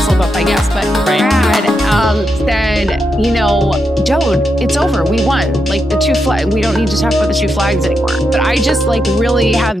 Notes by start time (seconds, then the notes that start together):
Already playing: G#3 C#4 D#4
0.10 G#3 C#4 D#4 F#4 G#4 C#5, kick, closed hi-hat, tambourine
0.22 G#3, open hi-hat, tambourine
0.34 G#1 G#3, open hi-hat
0.46 G#3 C#4 D#4 F4 G#4 C#5, closed hi-hat, tambourine
0.58 G#3, kick, clap, closed hi-hat, tambourine
0.70 F4, closed hi-hat, tambourine
0.82 G#1 G#3 C#4 D#4 G#4 C#5, open hi-hat
0.95 G#3, cross-stick, closed hi-hat, tambourine
1.06 F#4, closed hi-hat, tambourine
1.18 G#3 C#4 D#4 G#4 D#5, closed hi-hat, tambourine
1.31 D#2 G#3, open hi-hat
1.43 F4, cross-stick, closed hi-hat, tambourine
1.55 G#3, clap, closed hi-hat, high tom, tambourine
1.67 G#3 C#4 D#4 G#4 C#5, closed hi-hat, high tom, tambourine
1.79 G#1 C#4, open hi-hat
1.91 G#3, closed hi-hat, mid tom, tambourine
2.03 C#2 C#3 C#4 D#4 F4 G#4 C#5, closed hi-hat, crash, sub drop
2.16 closed hi-hat
2.27 open hi-hat
2.40 C#3 D#4 F4 G#4 C#5, closed hi-hat
2.51 closed hi-hat
2.64 closed hi-hat
2.76 C#3 D#4 F4 G#4 C#5, open hi-hat
2.88 cross-stick, closed hi-hat
3.00 F5, closed hi-hat
3.12 C#3 D#4 F4 G#4 D#5, closed hi-hat
3.24 open hi-hat
3.37 closed hi-hat
3.48 closed hi-hat
3.61 C#3 D#4 F4 G#4 C#5, closed hi-hat
3.72 C#5, open hi-hat
3.85 closed hi-hat
3.97 C#3 D#4 F4 G#4 C#5, closed hi-hat
4.09 closed hi-hat
4.21 open hi-hat
4.33 C#3 D#4 F4 G#4 C#5, closed hi-hat
4.45 closed hi-hat
4.58 closed hi-hat
4.69 C#3 D#4 F4 G#4 C#5, open hi-hat
4.82 cross-stick, closed hi-hat
4.94 closed hi-hat
5.06 C#3 D#4 F4 G#4 D#5, closed hi-hat
5.18 open hi-hat
5.30 closed hi-hat
5.42 closed hi-hat
5.54 C#3 D#4 F4 G#4 C#5, closed hi-hat
5.66 open hi-hat
5.79 closed hi-hat
5.90 C#3 D#4 F4 G#4 A#4 C#5 D#5, closed hi-hat
6.03 closed hi-hat
6.14 open hi-hat
6.27 C#3 D#4 F4 G#4 C#5, closed hi-hat
6.39 closed hi-hat
6.51 closed hi-hat
6.63 C#3 D#4 F4 G#4 C#5, open hi-hat
6.75 cross-stick, closed hi-hat
6.87 D#5, closed hi-hat
7.00 C#3 D#4 F4 G#4 D#5, closed hi-hat
7.11 open hi-hat
7.24 closed hi-hat
7.35 closed hi-hat
7.48 C#3 D#4 F4 G#4 C#5, closed hi-hat
7.60 C5, open hi-hat
7.72 closed hi-hat
7.84 C#3 D#4 F4 G#4 C#5, closed hi-hat
7.96 closed hi-hat
8.08 open hi-hat
8.21 C#3 D#4 F4 G#4 C#5, closed hi-hat
8.32 closed hi-hat
8.45 closed hi-hat
8.56 C#3 D#4 F4 G#4 C#5, open hi-hat
8.69 cross-stick, closed hi-hat
8.81 closed hi-hat
8.93 C#3 D#4 F4 G#4 D#5, closed hi-hat
9.05 C#3 D#4 F4 G#4 A#4, open hi-hat
9.17 closed hi-hat
9.29 closed hi-hat
9.42 C#3 D#4 F4 G#4 A#4, closed hi-hat
9.53 D#4 F4 G#4 F5, open hi-hat
9.66 closed hi-hat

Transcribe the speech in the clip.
slip up, I guess. But Right. Brad um said, you know, Joan, it's over. We won. Like the two flag, we don't need to talk about the two flags anymore. But I just like really have